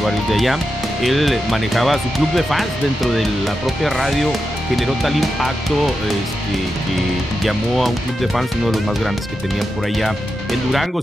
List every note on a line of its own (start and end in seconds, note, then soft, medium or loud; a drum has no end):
0.00 0.16 A#1 medium
0.00 0.16 A#2 loud
0.00 0.17 F3 loud
0.00 0.17 A#3 loud
0.00 0.19 F5 loud
0.17 0.39 G#1 medium
0.17 0.38 A#2 loud
0.17 0.39 F3 medium
0.17 0.39 A#3 loud
0.17 0.39 A#5 loud
0.17 mid tom medium
0.28 floor tom loud
0.39 0.60 C1 medium
0.39 0.61 C2 loud
0.39 0.61 G2 medium
0.39 0.62 C3 medium
0.39 0.62 G5 medium
0.39 kick loud
0.39 crash medium
0.61 0.82 C1 medium
0.61 0.83 C2 medium
0.61 0.83 G2 loud
0.61 0.84 C3 medium
0.61 1.03 F5 medium
0.61 kick loud
0.61 ride medium
0.83 1.25 C1 medium
0.83 1.05 C2 medium
0.83 1.05 G2 medium
0.83 1.06 C3 loud
0.83 snare loud
0.83 ride loud
1.06 1.27 C2 medium
1.06 1.27 G2 medium
1.06 1.28 C3 medium
1.06 ride medium
1.27 1.48 C2 medium
1.27 1.70 C2 medium
1.27 1.49 G2 loud
1.27 1.49 C3 loud
1.27 1.48 F5 loud
1.27 kick loud
1.27 ride loud
1.49 1.70 C2 medium
1.49 1.71 G2 loud
1.49 1.71 C3 medium
1.49 kick medium
1.49 ride medium
1.71 1.92 A#1 medium
1.71 1.92 C2 medium
1.71 1.93 G2 loud
1.71 1.93 C3 loud
1.71 1.92 D#5 loud
1.71 snare loud
1.71 ride loud
1.93 2.15 C1 medium
1.93 2.14 C2 loud
1.93 2.15 G2 medium
1.93 2.15 C3 loud
1.93 2.16 G5 loud
1.93 ride medium
2.15 2.36 C1 medium
2.15 2.36 C2 loud
2.15 2.37 G2 loud
2.15 2.37 C3 loud
2.15 2.38 F5 loud
2.15 kick loud
2.15 ride loud
2.37 2.58 C1 medium
2.37 2.58 C2 loud
2.37 2.59 G2 loud
2.37 2.59 C3 loud
2.37 2.79 D#5 medium
2.37 kick medium
2.37 ride medium
2.59 2.80 C1 medium
2.59 2.80 C2 loud
2.59 2.80 G2 medium
2.59 2.80 C3 loud
2.59 snare loud
2.59 ride loud
2.81 3.02 F1 medium
2.81 3.02 C2 medium
2.81 3.02 G2 loud
2.81 3.03 C3 medium
2.81 ride medium
3.03 3.24 C1 medium
3.03 3.24 C2 loud
3.03 3.24 G2 loud
3.03 3.25 C3 loud
3.03 3.24 D#5 loud
3.03 kick loud
3.03 ride loud
3.25 3.46 G1 medium
3.25 3.46 C2 medium
3.25 3.47 G2 medium
3.25 3.47 C3 medium
3.25 kick medium
3.25 ride medium
3.47 3.68 F1 loud
3.47 3.68 C2 loud
3.47 3.68 G2 loud
3.47 3.68 C3 loud
3.47 3.71 D#5 loud
3.47 snare loud
3.47 ride loud
3.69 3.90 D#1 medium
3.69 3.91 D#2 loud
3.69 3.91 A#2 loud
3.69 3.92 D#3 loud
3.69 4.11 G5 loud
3.69 kick loud
3.69 ride medium
3.91 4.12 D#1 loud
3.91 4.12 D#2 loud
3.91 4.12 A#2 loud
3.91 4.13 D#3 loud
3.91 crash loud
4.12 4.34 D#1 medium
4.12 4.34 D#2 medium
4.12 4.33 A#2 loud
4.12 4.35 D#3 medium
4.12 4.47 F5 loud
4.12 kick medium
4.12 ride medium
4.34 4.77 D#1 medium
4.34 4.55 D#2 medium
4.34 4.55 A#2 loud
4.34 4.56 D#3 loud
4.34 snare loud
4.34 ride loud
4.49 4.55 F5 medium
4.55 4.77 D#2 medium
4.55 4.77 A#2 medium
4.55 4.77 D#3 medium
4.55 6.93 G5 loud
4.55 ride medium
4.78 4.98 D#2 medium
4.78 5.20 D#2 medium
4.78 4.98 A#2 medium
4.78 4.99 D#3 loud
4.78 kick loud
4.78 ride loud
4.99 5.20 D#2 medium
4.99 5.20 A#2 loud
4.99 5.21 D#3 loud
4.99 kick medium
4.99 ride medium
5.21 5.44 C#1 medium
5.21 5.42 D#2 medium
5.21 5.42 A#2 loud
5.21 5.43 D#3 loud
5.21 snare loud
5.21 ride loud
5.43 5.65 D#1 medium
5.43 5.64 D#2 medium
5.43 5.64 A#2 loud
5.43 5.65 D#3 loud
5.43 ride medium
5.65 5.87 D#1 loud
5.65 5.86 D#2 medium
5.65 5.87 A#2 loud
5.65 5.88 D#3 loud
5.65 kick loud
5.65 ride loud
5.87 6.10 D#1 medium
5.87 6.09 D#2 loud
5.87 6.09 A#2 medium
5.87 6.09 D#3 loud
5.87 kick medium
5.87 ride medium
6.10 6.32 D#1 medium
6.10 6.30 D#2 medium
6.10 6.30 A#2 medium
6.10 6.31 D#3 loud
6.10 snare loud
6.10 ride loud
6.31 6.54 G#1 medium
6.31 6.52 D#2 medium
6.31 6.53 A#2 medium
6.31 6.53 D#3 loud
6.31 ride medium
6.54 6.75 D#1 medium
6.54 6.74 D#2 medium
6.54 6.75 A#2 medium
6.54 6.75 D#3 loud
6.54 kick loud
6.54 snare medium
6.65 snare medium
6.75 6.97 A#1 medium
6.75 6.97 D#2 medium
6.75 6.97 A#2 medium
6.75 6.98 D#3 loud
6.75 high tom medium
6.87 high tom medium
6.98 7.18 D#1 medium
6.98 7.18 D#2 medium
6.98 7.19 A#2 loud
6.98 7.19 D#3 loud
6.98 mid tom loud
7.09 mid tom medium
7.19 7.40 C#1 medium
7.19 7.40 D#2 medium
7.19 7.41 A#2 loud
7.19 7.41 D#3 loud
7.19 floor tom medium
7.31 floor tom loud
7.41 7.83 C1 medium
7.41 7.85 C2 medium
7.41 7.85 G2 medium
7.41 7.85 C3 loud
7.41 kick medium
7.41 ride medium
7.64 ride medium
7.86 7.96 C1 medium
7.86 7.97 C2 medium
7.86 7.97 G2 medium
7.86 snare loud
7.86 ride loud
7.97 8.07 F1 medium
7.97 8.07 F2 medium
7.97 8.08 C3 medium
7.97 kick loud
8.08 8.30 C5 medium
8.08 muted distorted electric guitar stroke medium
8.08 muted picked electric bass stroke soft
8.08 ride medium
8.19 8.30 C1 medium
8.19 8.29 C2 medium
8.19 8.29 G2 medium
8.30 8.41 C1 medium
8.30 8.40 C2 medium
8.30 8.41 G2 medium
8.30 8.52 A#4 medium
8.30 kick medium
8.30 ride loud
8.41 muted distorted electric guitar stroke medium
8.41 muted picked electric bass stroke soft
8.41 snare soft
8.52 8.62 D#1 medium
8.52 8.63 D#2 medium
8.52 8.63 A#2 loud
8.52 8.74 C5 medium
8.52 kick medium
8.52 ride medium
8.63 8.84 C1 medium
8.63 8.81 C2 medium
8.63 8.81 G2 medium
8.74 8.97 C5 medium
8.74 snare loud
8.74 ride loud
8.85 8.96 C1 medium
8.85 8.95 C2 medium
8.85 8.96 G2 medium
8.96 9.07 C1 medium
8.96 9.05 C2 medium
8.96 9.05 G2 loud
8.96 9.19 A#4 medium
8.96 kick medium
8.96 ride medium
9.06 9.28 C1 medium
9.06 9.24 C2 medium
9.06 9.25 G2 medium
9.18 kick loud
9.18 ride medium
9.22 9.42 C5 medium
9.29 9.50 C1 medium
9.29 9.47 C2 medium
9.29 9.47 G2 medium
9.40 10.70 C5 loud
9.40 ride medium
9.50 9.61 A#1 medium
9.50 9.61 A#2 medium
9.50 9.61 F3 medium
9.50 kick loud
9.61 9.83 C1 medium
9.61 9.79 C2 medium
9.61 9.80 G2 medium
9.61 snare loud
9.61 ride medium
9.83 ride medium
9.94 10.05 D#1 medium
9.94 10.04 D#2 medium
9.94 10.05 A#2 medium
9.94 kick loud
10.04 10.16 C1 medium
10.04 10.15 C2 medium
10.04 10.15 G2 medium
10.04 ride medium
10.16 10.27 C1 medium
10.16 10.26 C2 medium
10.16 10.26 G2 medium
10.27 10.38 C1 medium
10.27 10.38 C2 medium
10.27 10.38 G2 medium
10.27 ride medium
10.39 10.48 C1 medium
10.39 10.49 C2 medium
10.39 10.49 G2 medium
10.49 10.70 C1 medium
10.49 10.71 C2 medium
10.49 10.71 G2 loud
10.49 10.72 C3 medium
10.49 snare loud
10.49 ride medium
10.72 10.82 C1 medium
10.72 10.82 C2 medium
10.72 10.82 G2 medium
10.72 ride medium
10.83 10.86 C2 medium
10.83 10.86 G2 medium